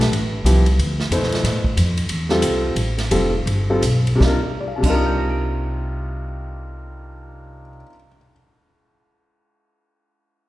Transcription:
Already playing: upright bass B1, grand piano A3 D4 G4 B4
0.01 snare, ride
0.12 upright bass A1, ride
0.44 upright bass C2, grand piano F3 B3 E4 G4, hi-hat pedal, ride
0.66 ride
0.78 upright bass D2, ride
1.00 snare
1.11 upright bass F2, grand piano B2 E4 A4 C5, hi-hat pedal, ride
1.23 snare
1.32 snare, ride
1.44 upright bass A2, snare, ride
1.64 kick
1.77 upright bass F2, hi-hat pedal, ride
1.97 ride
2.09 upright bass E2, ride
2.29 grand piano G3 C4 F4 A4, snare
2.42 upright bass C2, hi-hat pedal, ride
2.75 upright bass A1, ride
2.98 snare, ride
3.11 upright bass F1, grand piano G3 C4 F4 A4, hi-hat pedal, ride
3.46 upright bass G1, ride
3.70 grand piano G3 C4 F4 A4
3.82 upright bass B1, hi-hat pedal, ride
4.07 ride
4.15 grand piano C3 G3
4.20 upright bass C2, grand piano D4 D#4, kick, snare
4.25 grand piano F4 A#4
4.60 grand piano D5
4.68 grand piano F5
4.76 grand piano C3 A5
4.80 upright bass C2, grand piano G3 D4, kick, crash
4.85 grand piano D#4 F4 C6
4.90 grand piano A#4
4.95 grand piano D#6
5.06 grand piano G6
5.18 grand piano A#6
5.30 grand piano D7

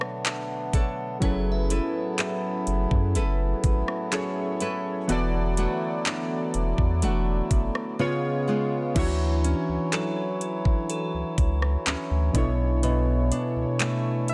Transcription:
Already playing: synth keys B2 F#3 D4 A4 C#5, harmonium D3 A3 B3 D4, nylon-string guitar B3 D4 A4 C#5
0.01 cross-stick
0.25 clap, closed hi-hat
0.73 nylon-string guitar D4 A4 C#5, kick, closed hi-hat
1.20 sub bass F#1, harmonium A2 A3 E4, synth keys F#3 C#4 E4 G#4 A4, nylon-string guitar F#3, synth bell C#5, kick, closed hi-hat
1.25 synth keys B4
1.52 synth bell E5
1.70 nylon-string guitar E4 A4 B4, closed hi-hat
2.18 nylon-string guitar A4, clap, closed hi-hat
2.67 sub bass F#1, closed hi-hat
2.91 sub bass F#2, kick
3.15 sub bass F#1, nylon-string guitar E4 A4 B4, closed hi-hat
3.64 sub bass G#1, kick, closed hi-hat
3.88 cross-stick
4.12 synth keys F#3 C#4 E4 G#4 A4 C#5, clap, closed hi-hat
4.60 nylon-string guitar E4 A4 B4, closed hi-hat
5.08 sub bass E1, harmonium D3 F#3 A3, synth keys E3 B3 F#4 A4, nylon-string guitar E3, closed hi-hat
5.12 synth keys D5
5.57 nylon-string guitar A3 D4 F#4, closed hi-hat
6.05 nylon-string guitar D4, clap, closed hi-hat
6.54 sub bass E1, closed hi-hat
6.78 sub bass E2, kick
7.02 sub bass E1, nylon-string guitar A3 D4 F#4, closed hi-hat
7.51 sub bass F#1, kick, closed hi-hat
7.75 cross-stick
7.99 synth keys C#3 B3 F4 G#4 C#5, nylon-string guitar C#3, harmonium C#3 G#3 B3 F4
8.48 nylon-string guitar G#3 B3 F4
8.94 sub bass D2, synth keys E3 D4 E4 F#4, harmonium E3 F#3 E4 C#5, kick, closed hi-hat, crash
8.99 synth keys C#5
9.44 nylon-string guitar C#4, closed hi-hat
9.69 sub bass C#2
9.93 nylon-string guitar F#3, synth bell A4, clap, closed hi-hat
10.41 closed hi-hat
10.65 kick
10.90 synth bell A4, closed hi-hat
11.14 sub bass C#2
11.38 sub bass C#2, kick, closed hi-hat
11.62 cross-stick
11.86 sub bass D2, nylon-string guitar C#4, clap, closed hi-hat
12.11 sub bass D2
12.33 sub bass B1, synth keys B2 B3 D4 E4 A4, nylon-string guitar B2, harmonium A3, kick, closed hi-hat
12.38 synth keys C#5
12.83 nylon-string guitar B2, closed hi-hat
13.32 nylon-string guitar D4, closed hi-hat
13.56 sub bass C#2
13.80 nylon-string guitar A3, clap, closed hi-hat
14.28 synth keys E5, closed hi-hat

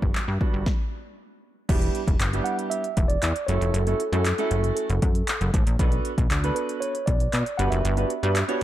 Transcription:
Already playing: grand piano G3 B3 D4 F#4
0.02 analog synth bass G1, kick
0.15 analog synth bass G2, clap
0.28 analog synth bass G2
0.41 grand piano G3 B3 D4 F#4, kick
0.54 analog synth bass G1
0.66 kick, snare
1.69 analog synth bass E1, grand piano G3 B3 D4 E4 G4, kick, closed hi-hat, crash
1.82 closed hi-hat
1.95 closed hi-hat
2.08 analog synth bass E1, kick, closed hi-hat
2.20 analog synth bass G1, clap, closed hi-hat
2.33 grand piano G3 B3 D4 E4 G4, closed hi-hat
2.44 tine electric piano F#5, closed hi-hat
2.59 closed hi-hat
2.70 tine electric piano E5, closed hi-hat
2.84 closed hi-hat
2.97 analog synth bass E1, kick, closed hi-hat
3.08 tine electric piano D5, closed hi-hat
3.22 analog synth bass E2, clap, closed hi-hat
3.36 closed hi-hat
3.47 analog synth bass F#1, grand piano A3 C#4 E4 F#4 A4, tine electric piano C#5, closed hi-hat
3.61 analog synth bass F1, closed hi-hat
3.72 analog synth bass F#1, tine electric piano A4, closed hi-hat
3.87 grand piano A3 C#4 E4 F#4 A4, closed hi-hat
4.00 closed hi-hat
4.12 analog synth bass F#2, grand piano A3 C#4 E4 F#4 A4, closed hi-hat
4.25 clap, closed hi-hat
4.38 grand piano A3 C#4 E4 F#4 A4, closed hi-hat
4.51 analog synth bass F#1, closed hi-hat
4.64 closed hi-hat
4.75 tine electric piano A4, closed hi-hat
4.90 analog synth bass F#1, closed hi-hat
5.02 analog synth bass F#2, kick, closed hi-hat
5.15 closed hi-hat
5.28 clap, closed hi-hat
5.41 analog synth bass F#1, closed hi-hat
5.54 analog synth bass A1, kick, closed hi-hat
5.67 analog synth bass A#1, closed hi-hat
5.79 analog synth bass B1, grand piano B3 D4 F#4 A4 B4, kick, closed hi-hat
5.92 closed hi-hat
6.05 closed hi-hat
6.18 analog synth bass B1, kick, closed hi-hat
6.31 analog synth bass D2, clap, closed hi-hat
6.44 grand piano B3 D4 F#4 A4 B4, closed hi-hat
6.55 tine electric piano B4, closed hi-hat
6.69 closed hi-hat
6.80 tine electric piano C#5, closed hi-hat
6.95 closed hi-hat
7.06 analog synth bass B1, tine electric piano D5, kick, closed hi-hat
7.20 closed hi-hat
7.33 analog synth bass B2, clap, closed hi-hat
7.46 closed hi-hat
7.58 analog synth bass G1, grand piano B3 D4 F#4 G4 B4, tine electric piano F#5, closed hi-hat
7.70 analog synth bass F#1, tine electric piano E5, closed hi-hat
7.85 analog synth bass G1, closed hi-hat
7.97 grand piano B3 D4 F#4 G4 B4, closed hi-hat
8.10 closed hi-hat
8.23 analog synth bass G2, grand piano B3 D4 F#4 G4 B4, closed hi-hat
8.36 clap, closed hi-hat
8.48 grand piano B3 D4 F#4 G4 C#5, closed hi-hat

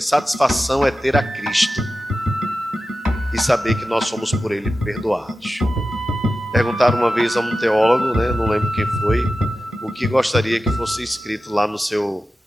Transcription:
0.18 taiko high, high woodblock
0.34 taiko high, high woodblock
0.50 taiko rim, taiko, taiko high, high woodblock
0.82 taiko rim, taiko high, high woodblock
0.98 high woodblock
1.14 piccolo A6, taiko low-mid, taiko mid, taiko high, high woodblock
1.46 taiko rim, taiko high, high woodblock
1.62 taiko high, high woodblock
1.78 piccolo F#6, taiko low-mid, taiko mid, taiko high, high woodblock
2.10 piccolo E6, taiko low-mid, taiko mid, taiko high, high woodblock
2.26 taiko low-mid, taiko mid, taiko high, high woodblock
2.42 taiko high, high woodblock
2.74 piccolo F#6, taiko high, high woodblock
2.81 piccolo A6
2.87 piccolo F#6, taiko high, high woodblock
3.06 piccolo F#6, taiko rim, taiko, taiko high, high woodblock
3.38 piccolo E6, taiko rim, taiko high, high woodblock
3.54 high woodblock
3.69 taiko low-mid, taiko mid, taiko high, high woodblock
4.01 taiko rim, taiko high, high woodblock
4.17 taiko high, high woodblock
4.33 taiko low-mid, taiko mid, taiko high, high woodblock
4.65 taiko, taiko low-mid, taiko mid, taiko high, high woodblock
4.81 taiko low-mid, taiko mid, taiko high, high woodblock
4.96 taiko high, high woodblock
5.29 taiko high, high woodblock
5.45 taiko high, high woodblock
5.60 piccolo B5, taiko, taiko high, high woodblock
5.76 taiko low-mid, taiko mid
5.92 taiko high, high woodblock
6.08 taiko low-mid, taiko mid, high woodblock
6.24 taiko low-mid, taiko mid, taiko high, high woodblock
6.56 piccolo D6, taiko low-mid, taiko mid, taiko high, high woodblock
6.72 taiko high, high woodblock
6.88 piccolo E6, taiko low-mid, taiko mid, taiko high, high woodblock
7.19 piccolo F#6, taiko rim, taiko high, high woodblock
7.35 taiko high, high woodblock
7.51 taiko high, high woodblock
7.81 piccolo E6, taiko high, high woodblock
7.99 taiko high, high woodblock
8.13 piccolo E6, taiko, taiko low-mid, taiko mid, taiko high, high woodblock
8.30 taiko low-mid, taiko mid
8.46 taiko low-mid, taiko mid, taiko high, high woodblock
8.61 taiko low-mid, taiko mid, taiko high, high woodblock
8.77 taiko low-mid, taiko mid, taiko high, high woodblock
8.93 taiko low-mid, taiko mid
9.09 taiko, taiko low-mid, taiko mid, taiko high
9.25 taiko low-mid, taiko mid, taiko high, high woodblock
9.41 taiko low-mid, taiko mid, taiko high, high woodblock
9.72 taiko high, high woodblock
9.88 taiko high, high woodblock
10.03 taiko low-mid, taiko mid, taiko high, high woodblock
10.35 taiko low-mid, taiko mid, taiko high, high woodblock
10.51 taiko high, high woodblock
10.66 piccolo E6, taiko, taiko low-mid, taiko mid, taiko high, high woodblock

